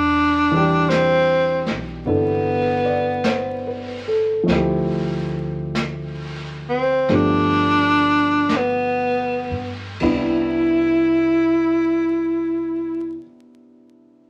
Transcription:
Already playing: E1 D4
0.51 E3 G3
0.56 D4 G4
0.89 C4, brush sweep, snare, hi-hat pedal
1.66 B1, snare
2.04 G1 C3 B3 D4 E4, brush sweep
2.09 A4
2.85 D5
3.24 C5, brush sweep, snare, hi-hat pedal
3.67 B4
4.08 A4
4.43 D2 F3 A3
4.48 C4, brush sweep, snare
4.52 E4 G4
5.75 brush sweep, snare, hi-hat pedal
6.69 C4
7.09 G1 F3 A3 B3 D4 G4, brush sweep, snare
7.15 D4
8.49 brush sweep, snare, hi-hat pedal
8.56 B3
9.51 G2
10.00 C2 C3 G3 B3 D4 E4, kick, crash
10.04 E4

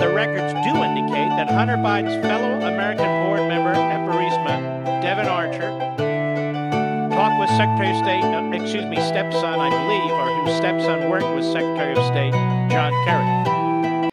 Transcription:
Already playing: D5
0.00 D3 A4 D5 F#5
0.37 A4 D5 F#5
0.54 D5 F#5 A5
0.73 A3 D4 F#4 A4 D5 F#5
1.10 A4 D5 F#5 A5 B5
1.30 D5 F#5
1.47 A2 A4 D5 F#5
1.66 F#5
1.86 A4 D5 F#5
2.03 D5 E5 F#5
2.18 E5
2.22 A3 D4 F#4 A4 D5 F#5
2.60 A4 D5 F#5
2.81 D5 F#5
2.96 E3 E4 G4 B4 E5 G5
3.36 E4 B4 E5 G5
3.53 E4 B4 G5
3.74 B3 E4 G4 B4 E5 G5
4.09 E4 B4 E5 G5 A5
4.30 E4 B4 G5
4.47 C3 E4 G4 C5 E5 G5
4.84 E4 C5 E5 G5
5.05 E4 C5 G5
5.23 C4 E4 G4 C5 E5 G5
5.61 E4 C5 E5 G5
5.80 E4 C5 G5
5.98 D3 A4 D5 E5 F#5
6.35 A4 D5 F#5
6.54 D5 F#5
6.72 A3 D4 F#4 A4 D5 F#5
7.10 A4 D5 F#5 A5
7.30 D5 F#5
7.48 A2 A4 D5 F#5
7.83 A4 D5 F#5 A5
8.03 D5 F#5
8.21 A3 D4 F#4 A4 D5 F#5
8.58 A4 D5 F#5
8.78 D5 F#5
8.95 E3 E4 G4 B4 E5 G5
9.01 E5 F#5
9.33 E4 B4 E5 G5
9.53 E4 B4 G5 B5
9.71 B3 E4 G4 B4 E5 G5
10.07 E4 B4 E5 G5
10.12 B5
10.26 E4 B4 G5
10.45 E3 E4 G4 B4 E5 G5
10.82 E4 B4 E5 G5
11.01 E4 B4 G5
11.20 B3 E4 G4 B4 E5 G5
11.59 E4 B4 E5 G5
11.77 E4 B4 G5
11.95 B2 B4 D#5 F#5
12.32 F#3 B4 D#5 F#5
12.50 D#5 F#5
12.70 B3 B4 D#5 F#5
12.90 B5
13.06 F#3 B4 D#5 F#5 A5
13.27 D#5 F#5
13.45 E3 E4 G4 E5 G5 B5
13.83 B3 E4 E5 G5 B5
14.02 E4 E5 B5

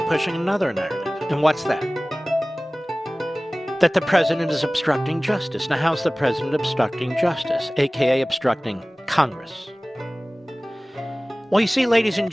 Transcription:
0.00 E3 A4
0.14 G4
0.29 D3 B4
0.62 F#3
0.77 C#5
0.90 G3 B4
1.06 G4
1.21 F#3 A4
1.53 E3
1.65 G4
1.81 D3 F#4
1.96 B4
2.11 D#3 D#5
2.26 E5
2.42 D#5
2.58 C5
2.73 B4
2.89 A4
3.06 E3 G4
3.20 B4
3.35 A4
3.53 F#4
3.68 G4
4.01 D3 D5
4.17 E5
4.32 D5
4.49 C5
4.63 B4
4.94 C3 G4
5.28 B4
5.60 A4
5.76 B4
5.93 A2 C5
6.26 D3 A4
6.41 B4
6.59 C3 A4
6.93 B2 F#4
7.10 E4
7.26 D#4
7.44 E4
7.59 F#4
7.94 E3 E4
8.46 D3
8.63 E3
8.81 F#3
8.98 G3
9.15 F#3
9.32 E3
9.50 F#3
9.67 G3
9.83 A3
9.95 B2 F#3 D4
10.00 B4
10.48 A4
10.63 G4
10.93 B2 G#3 C#4
10.97 F4
11.30 G#4
11.62 F#4
11.79 F4
11.90 A#2 F#3
11.94 C#4 F#4
12.13 E4

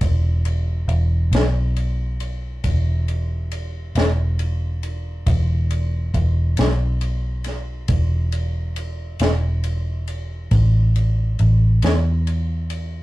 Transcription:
0.01 E1, kick, ride
0.45 ride
0.88 E1, ride
1.31 B1, snare, ride
1.76 ride
2.20 ride
2.64 E1, kick, ride
3.08 ride
3.51 ride
3.95 E1, snare, ride
4.39 ride
4.83 ride
5.27 E1, kick, ride
5.70 ride
6.14 E1, kick, ride
6.57 B1, snare, ride
7.01 ride
7.44 snare, ride
7.88 E1, kick, ride
8.32 ride
8.76 ride
9.19 E1, snare, ride
9.64 ride
10.07 ride
10.51 A1, kick, ride
10.96 ride
11.39 A1, ride
11.82 E2, snare, ride
12.27 ride
12.70 ride

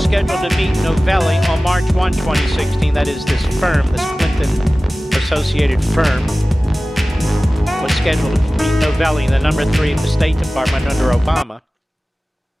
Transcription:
Already playing: C#3 G#3 A3 F#4 A5
0.05 F#1, kick, closed hi-hat
0.18 closed hi-hat
0.28 F#4, open hi-hat
0.41 closed hi-hat
0.51 G#1, kick, clap, closed hi-hat
0.64 closed hi-hat
0.74 open hi-hat
0.87 F#1, closed hi-hat
0.97 kick, closed hi-hat
1.10 F#1, closed hi-hat
1.20 F#2 E4, open hi-hat
1.44 kick, clap, closed hi-hat
1.56 G#1, closed hi-hat
1.67 open hi-hat
1.90 F#1, kick, closed hi-hat
2.02 closed hi-hat
2.13 open hi-hat
2.25 F#1, closed hi-hat
2.36 kick, clap, closed hi-hat
2.48 closed hi-hat
2.59 F#1, open hi-hat
2.71 closed hi-hat
2.82 kick, closed hi-hat
2.95 F#1, closed hi-hat
3.05 open hi-hat
3.28 E1, kick, clap, closed hi-hat
3.41 closed hi-hat
3.51 F#1, open hi-hat
3.74 F#1, kick, closed hi-hat
3.87 closed hi-hat
3.97 F#4, open hi-hat
4.10 closed hi-hat
4.20 G#1, kick, clap, closed hi-hat
4.33 closed hi-hat
4.44 open hi-hat
4.56 F#1, closed hi-hat
4.67 kick, closed hi-hat
4.79 closed hi-hat
4.90 open hi-hat
5.13 kick, clap, closed hi-hat
5.25 closed hi-hat
5.36 F#1, open hi-hat
5.48 closed hi-hat
5.59 G#1 D#3 B3 D#4 G#4, kick, closed hi-hat
5.72 closed hi-hat
5.82 open hi-hat
5.95 G#1, closed hi-hat
6.02 B4 G#5, kick, clap, closed hi-hat
6.18 closed hi-hat
6.28 G#1, open hi-hat
6.41 closed hi-hat
6.51 kick, closed hi-hat
6.64 G#1, closed hi-hat
6.74 open hi-hat
6.97 F#1, kick, clap, closed hi-hat
7.10 closed hi-hat
7.20 G#1, open hi-hat
7.43 G#1, kick, closed hi-hat
7.56 closed hi-hat
7.67 F#4, open hi-hat
7.79 closed hi-hat
7.90 A1, kick, clap, closed hi-hat
8.02 closed hi-hat
8.13 open hi-hat
8.25 G#1, closed hi-hat
8.36 kick, closed hi-hat
8.48 G#1, closed hi-hat
8.59 G#1 D#4, open hi-hat
8.82 kick, clap, closed hi-hat
8.94 A1, closed hi-hat
9.05 open hi-hat
9.28 G#1, kick, closed hi-hat
9.41 closed hi-hat
9.51 open hi-hat
9.64 G#1, closed hi-hat
9.74 kick, clap, closed hi-hat
9.87 closed hi-hat
9.97 G#1 F#5, open hi-hat
10.10 closed hi-hat
10.21 kick, closed hi-hat
10.33 G#1, closed hi-hat
10.44 open hi-hat
10.67 F#1, kick, clap, closed hi-hat
10.79 closed hi-hat
10.90 G#1, open hi-hat
11.13 G#1, kick, closed hi-hat
11.25 closed hi-hat
11.36 F#4, open hi-hat

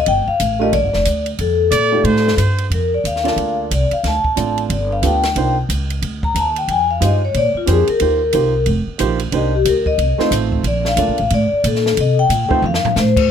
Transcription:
0.06 G1 G5, ride
0.27 F5, muted upright bass stroke
0.40 A1, hi-hat pedal, ride
0.59 A3 D4 F4 G4 A#4 D#5
0.73 A#1 D5, ride
0.83 G1
0.93 F1, snare
1.05 D2, hi-hat pedal, ride
1.26 ride
1.38 F2 A4, ride
1.71 A#2 D5, hi-hat pedal, ride
1.92 A3 D#4 F4 G4 D5
2.04 A2 C5, ride
2.16 snare
2.28 snare
2.37 G2 C5, hi-hat pedal, ride
2.58 ride
2.70 F2 A#4, ride
2.94 D5
3.04 D#2 F5, hi-hat pedal, ride
3.16 snare
3.24 A#3 D4 F4 A4 D5, snare, ride
3.36 D2, ride
3.71 C2 D5, hi-hat pedal, ride
3.91 F5, muted upright bass stroke, ride
4.04 D2, snare, ride
4.08 A5
4.24 muted upright bass stroke, kick
4.36 A1 C4 D4 F4 A4 D5, hi-hat pedal, ride
4.58 ride
4.70 G1 D5, ride
4.92 F5
5.02 D2 B3 D4 F4 G4 A4 G5, hi-hat pedal, ride
5.23 snare, ride
5.36 C2 A#3 D4 D#4 F4 C5, ride
5.69 C#2, hi-hat pedal, ride
5.90 ride
6.02 D2, ride
6.23 A#5, kick
6.35 D#2 A5, hi-hat pedal, ride
6.56 G5, ride
6.68 F2 G#5, ride
6.91 F5
7.00 G2 G#3 D#4 F4 G4 C5, hi-hat pedal, ride
7.05 D#5
7.25 C#5
7.34 A#2 D5, ride
7.55 F4, muted upright bass stroke
7.66 F2 A#3 D4 G4 G#4 C5, hi-hat pedal, ride
7.71 G#4
7.87 A#4, muted upright bass stroke, ride
8.00 D#2 A#3 D#4 F4 G4 C5, ride
8.33 C2 A#3 D#4 F4 G4 C5, hi-hat pedal, ride
8.66 F1, ride
8.87 muted upright bass stroke
8.98 A#1 A#3 D#4 F4 G4 C5, hi-hat pedal, ride
9.19 ride
9.32 C2 A#3 D4 D#4 G4 C5, ride
9.36 D#5
9.55 G4
9.65 D2 A#4, hi-hat pedal, ride
9.86 D#5, kick
9.98 C2, ride
10.18 A3 C4 D#4 F4 C5, muted upright bass stroke, snare
10.31 A1, hi-hat pedal, ride
10.52 kick
10.63 A#1, ride
10.67 D5
10.85 F5, snare
10.97 D2 A#3 D4 F4 A4 D5, hi-hat pedal, ride
11.08 A#1
11.18 A1, ride
11.30 A2 D5, ride
11.52 muted upright bass stroke
11.64 A#2 A4, hi-hat pedal, ride
11.75 snare
11.86 snare
11.97 C3 D#5, ride
12.19 G5
12.29 A#2, hi-hat pedal, ride
12.49 A3 C4 D#4 F4 C5, muted upright bass stroke, kick
12.62 F2 F5, mid tom
12.74 snare
12.84 muted upright bass stroke, floor tom
12.96 A2 C5, snare, hi-hat pedal
13.17 kick, crash

